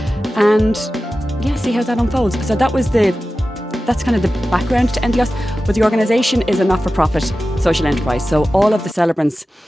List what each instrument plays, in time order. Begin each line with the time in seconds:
Already playing: ambient pad F3 D4 C5, tine electric piano C4 D4 F4 A4 C5
0.04 detuned saw bass C2, tine electric piano C4 D4, kick, closed hi-hat, cabasa
0.08 tine electric piano F4 A4
0.16 detuned saw bass G2
0.25 snare, closed hi-hat
0.34 cabasa
0.42 fm electric piano C5, open hi-hat, cabasa
0.51 cabasa
0.56 tine electric piano C4 D4, kick, closed hi-hat
0.61 tine electric piano F4 A4
0.77 fm electric piano D5, snare, closed hi-hat, cabasa
0.94 snare, closed hi-hat
1.03 fm electric piano F5
1.10 detuned saw bass D2, tine electric piano C4 D4 F4 C5, kick, closed hi-hat, cabasa
1.21 cabasa
1.29 closed hi-hat
1.43 tine electric piano C4 D4, kick, closed hi-hat, cabasa
1.48 tine electric piano F4 A4
1.56 detuned saw bass G2, snare
1.64 snare, closed hi-hat
1.73 cabasa
1.82 open hi-hat, cabasa
1.91 cabasa
1.96 detuned saw bass D2, tine electric piano C4 D4, kick, closed hi-hat
2.00 tine electric piano F4 A4
2.16 kick, snare, closed hi-hat, cabasa
2.34 snare, closed hi-hat
2.43 snare
2.50 detuned saw bass D2, tine electric piano C4 D4 F4 C5, closed hi-hat, cabasa
2.61 cabasa
2.69 closed hi-hat
2.78 snare
2.83 detuned saw bass C2, tine electric piano C4 D4, kick, closed hi-hat, cabasa
2.87 tine electric piano F4 A4
2.95 detuned saw bass G2
3.04 snare, closed hi-hat
3.13 cabasa
3.21 open hi-hat, cabasa
3.30 cabasa
3.35 tine electric piano C4 D4, kick, closed hi-hat
3.40 tine electric piano F4 A4
3.56 snare, closed hi-hat, cabasa
3.74 snare, closed hi-hat
3.89 detuned saw bass D2, tine electric piano C4 D4 F4 C5, kick, closed hi-hat, cabasa
4.00 cabasa
4.08 snare, closed hi-hat
4.17 snare
4.22 tine electric piano C4 D4, kick, snare, closed hi-hat, cabasa
4.27 tine electric piano F4 A4
4.35 detuned saw bass A1, snare
4.43 snare, closed hi-hat
4.52 snare, cabasa
4.61 snare, open hi-hat, cabasa
4.70 snare, cabasa
4.75 detuned saw bass G1, ambient pad F3 A#3 A5, tine electric piano A#3 D4, kick, closed hi-hat, crash
4.79 tine electric piano F4 A4
4.96 snare, closed hi-hat, ride, cabasa
5.13 snare, closed hi-hat
5.22 snare
5.29 detuned saw bass G1, tine electric piano A#3 D4 F4 A#4, closed hi-hat, ride, cabasa
5.40 snare, cabasa
5.48 closed hi-hat
5.57 snare
5.65 detuned saw bass F1, kick, closed hi-hat, ride, cabasa
5.75 detuned saw bass C2
5.83 snare, closed hi-hat
5.90 tine electric piano A#3 D4 F4 A4
6.00 fm electric piano C5, open hi-hat, ride, cabasa
6.14 tine electric piano A#3 D4, closed hi-hat
6.19 tine electric piano F4 A4
6.35 kick, snare, closed hi-hat, ride, cabasa
6.52 fm electric piano G4, snare, closed hi-hat
6.68 detuned saw bass G1, tine electric piano A#3 D4 F4 A#4, closed hi-hat, ride, cabasa
6.79 cabasa
6.88 closed hi-hat
7.05 kick, closed hi-hat, ride, cabasa
7.14 detuned saw bass G1, snare
7.23 snare, closed hi-hat
7.30 tine electric piano A#3 D4 F4 A4, kick
7.40 fm electric piano G4, open hi-hat, ride, cabasa
7.54 detuned saw bass G1, tine electric piano A#3 D4, kick, closed hi-hat
7.58 tine electric piano F4 A4
7.75 snare, closed hi-hat, ride, cabasa
7.92 snare, closed hi-hat
8.01 snare
8.08 detuned saw bass G1, tine electric piano A#3 D4 F4 A#4, closed hi-hat, ride, cabasa
8.19 snare, cabasa
8.27 closed hi-hat
8.36 snare
8.44 detuned saw bass F1, kick, closed hi-hat, ride, cabasa
8.54 detuned saw bass C2
8.62 snare, closed hi-hat
8.69 tine electric piano A#3 D4 F4 A4
8.79 open hi-hat, ride, cabasa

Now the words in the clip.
And yeah, see how that unfolds. So that was the that's kind of the background to Entheos. But the organisation is a not for profit social enterprise. So all of the celebrants